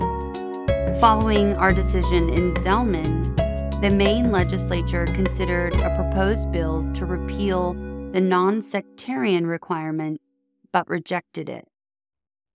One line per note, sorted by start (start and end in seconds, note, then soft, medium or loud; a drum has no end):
0.00 0.26 C#2 medium
0.00 5.73 G#3 medium
0.00 5.74 C#4 medium
0.00 0.34 F#4 medium
0.00 5.74 F#4 medium
0.00 0.68 A#4 medium
0.00 0.68 D#5 medium
0.00 0.68 A#5 medium
0.00 low conga medium
0.00 shaker medium
0.20 shaker soft
0.34 0.76 F#4 medium
0.34 open hi-hat medium
0.54 shaker medium
0.68 1.61 C#2 medium
0.68 2.03 C#5 medium
0.68 1.35 E5 medium
0.68 kick loud
0.68 shaker soft
0.87 low conga medium
0.87 shaker soft
1.02 2.03 B4 medium
1.02 open hi-hat medium
1.21 kick loud
1.21 shaker medium
1.36 3.39 E5 medium
1.36 cross-stick medium
1.36 shaker medium
1.55 shaker soft
1.69 2.95 B1 medium
1.69 2.36 G#4 medium
1.69 open hi-hat medium
1.69 low conga medium
1.89 shaker medium
2.03 2.71 B4 medium
2.03 shaker medium
2.22 shaker soft
2.37 3.04 G#4 medium
2.37 kick loud
2.37 open hi-hat medium
2.56 cross-stick medium
2.56 low conga medium
2.56 shaker medium
2.71 3.04 B4 medium
2.71 shaker soft
2.90 shaker soft
3.04 3.27 B1 medium
3.04 3.38 G#4 medium
3.04 open hi-hat medium
3.12 5.74 B4 medium
3.24 shaker medium
3.38 4.30 C#2 loud
3.38 3.72 C#5 medium
3.38 4.05 E5 medium
3.38 kick loud
3.38 low conga medium
3.38 shaker medium
3.57 shaker soft
3.72 4.73 B4 medium
3.72 open hi-hat loud
3.90 kick medium
3.90 shaker medium
4.05 5.06 E5 medium
4.05 cross-stick medium
4.05 shaker medium
4.24 low conga medium
4.24 shaker soft
4.39 5.65 B1 medium
4.39 5.07 G#4 medium
4.39 kick loud
4.39 open hi-hat medium
4.58 shaker medium
4.73 5.40 B4 medium
4.73 shaker medium
4.92 shaker soft
5.07 5.75 G#4 medium
5.07 open hi-hat medium
5.07 low conga medium
5.26 cross-stick medium
5.26 shaker medium
5.40 5.71 B4 medium
5.40 shaker soft
5.59 shaker soft
5.71 8.06 C#2 loud
5.71 9.53 G#3 medium
5.71 5.78 C#5 medium
5.71 kick loud
5.75 9.70 G#4 medium
5.75 5.81 B4 loud
5.81 9.53 C#4 medium
5.81 9.76 E5 medium
6.30 9.53 F#4 medium
6.39 9.53 B4 medium